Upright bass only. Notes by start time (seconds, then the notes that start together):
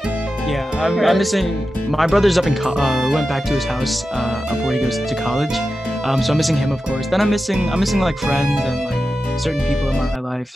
0.04 A1
0.72 E2
1.40 A1
1.75 A1
2.09 B1
2.43 C2
2.76 D2
3.44 A1
4.14 D2
4.81 A1
5.49 A1
6.18 E1
6.86 A1
7.54 E1
8.22 E1
8.90 B1
9.59 E1